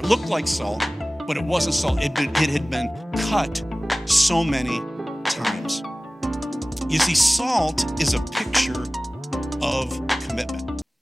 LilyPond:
<<
  \new Staff \with { instrumentName = "Synth pluck" } { \time 4/4 \key a \phrygian \tempo 4 = 155 d'8 e4 d'4 e''8 d'8 e8 | d''4 e''4 d'8 e8 f''4 | a8 cis'4 a4 cis'''8 a8 cis'8 | cis'''4 cis'4 a8 cis'8 cis'''4 |
c'8 d'4 c'4 bes''8 c'8 d'8 | bes''4 d'4 c'8 d'8 bes''4 | c'8 d'4 c'4 e''8 c'8 d'8 | }
  \new Staff \with { instrumentName = "Grand piano" } { \time 4/4 \key a \phrygian r1 | r1 | r1 | r4. cis''16 d''16 e''8 e''8 g''8 a''8 |
r1 | r1 | r1 | }
  \new Staff \with { instrumentName = "Grand piano" } { \clef bass \time 4/4 \key a \phrygian <d f a e'>8 r16 <d f a e'>8 r16 <d f a e'>16 <d f a d'>4.~ <d f a d'>16 r8 | <d f a e'>8 r16 <d f a e'>8. r16 <d f a e'>4.~ <d f a e'>16 r8 | <cis e a e'>8 r16 <cis e a e'>8 r16 <cis e a e'>16 <cis e a g'>4.~ <cis e a g'>16 r8 | <cis e a e'>8 r16 <cis e a g'>8. r16 <cis e a e'>4.~ <cis e a e'>16 r8 |
<c f bes d'>8 r16 <c f bes d'>8 r16 <c f bes d'>16 <c f bes e'>4.~ <c f bes e'>16 r8 | <c f bes d'>8 r16 <c f bes d'>8. r16 <c f bes d'>4.~ <c f bes d'>16 r8 | <c e g d'>8 r16 <c e g d'>8 r16 <c e g d'>16 <c e g d'>4.~ <c e g d'>16 r8 | }
  \new Staff \with { instrumentName = "808-style bass" } { \clef bass \time 4/4 \key a \phrygian d,8 r8 d,16 d,4 a,16 d,8 r8 d,8 | d,8 d,8 f,16 r8 d,8 e,16 d,4 f8 | a,,4 a,,16 a,,4~ a,,16 a,,4 a,,8 | r1 |
bes,,8 r8 bes,,16 bes,,4 f,16 bes,,8 r8 bes,,8 | bes,,8 bes,,8 d,16 r8 bes,,8 c,16 bes,,4 d8 | c,4 c,16 c,4~ c,16 c,4 c,8 | }
  \new DrumStaff \with { instrumentName = "Drums" } \drummode { \time 4/4 cymc4 r4 hc4 r4 | r8. bd16 r8 hc8 hc4 r4 | r4 r4 hc4 r4 | r4 r8 hc8 hc4 r4 |
hh16 hh16 hh16 hh16 hh16 hh16 hh8 <hc hh>16 hh16 hh16 hh16 hh16 hh8 hh16 | hh16 hh16 hh16 <hh bd>16 hh16 hh16 <hc hho>8 <hc hh>16 hh16 hh16 hh16 hh16 hh8 hh16 | hh16 hh16 hh16 hh16 hh16 hh16 hh8 <hc hh>16 hh16 hh16 hh16 hh16 hh8 hh16 | }
>>